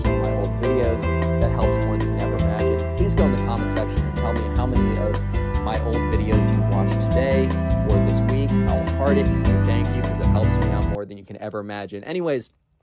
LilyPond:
<<
  \new Staff \with { instrumentName = "Nylon-string guitar" } { \time 4/4 \key a \minor \tempo 4 = 153 << { <e' g' c''>4 r8 <e' g' c''>4 <e' g' c''>4. | <e' g' c''>4. <e' g' c''>4 <e' g' c''>4. | <d' f' b'>8 r8 <d' f' b'>4 r8 <d' f' b'>4. | <d' f' b'>4 r8 <d' f' b'>4. <d' f' b'>8 r8 |
<g c' e'>8 r8 <g c' e'>4. <g c' e'>4. | <g c' e'>4 r8 <g c' e'>4. <g c' e'>4 | <e b d'>4 <e b d'>4. <e b d'>4. | } \\ { a2 e2 | a2 e2 | g2 d2 | g2 d2 |
a,2 e2 | a,2 e2 | g,2 g,2 | } >> }
  \new Staff \with { instrumentName = "Fingered electric bass" } { \clef bass \time 4/4 \key a \minor a,,2 e,16 r16 e,4 a,,8 | a,,2 e,16 r16 e,4 a,,8 | g,,2 d,16 r16 d,4 g,,8 | g,,2 d,16 r16 d,4 g,,8 |
a,,2 e,16 r16 e,4 a,,8 | a,,2 e,16 r16 e,4 a,,8 | g,,2 b,,16 r16 b,,4 g,,8 | }
  \new DrumStaff \with { instrumentName = "Drums" } \drummode { \time 4/4 <hh bd ss>8 hh8 hh8 <hh ss>8 <hh bd>8 hh8 <hh ss>8 <hh bd>8 | <hh bd>8 hh8 <hh ss>8 hh8 <hh bd>8 <hh ss>8 hh8 <hh bd>8 | <hh bd ss>8 hh8 hh8 <hh ss>8 <hh bd>8 hh8 <hh ss>8 <hh bd>8 | <hh bd>8 hh8 <hh ss>8 <hh bd>8 <hh bd>8 <hh ss>8 hh8 <hh bd>8 |
<hh bd ss>8 hh8 hh8 <hh ss>8 <hh bd>8 hh8 <hh ss>8 <hh bd>8 | <hh bd>8 hh8 <hh ss>8 hh8 <hh bd>8 <hh ss>8 hh8 <hh bd>8 | <hh bd ss>8 hh8 hh8 <hh ss>8 <hh bd>8 hh8 <hh ss>8 <hh bd>8 | }
>>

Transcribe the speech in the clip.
some of my old videos that helps more than you can ever imagine please go in the comment section and tell me how many of my old videos you've watched today or this week i'll heart it and say thank you because it helps me out more than you can ever imagine anyways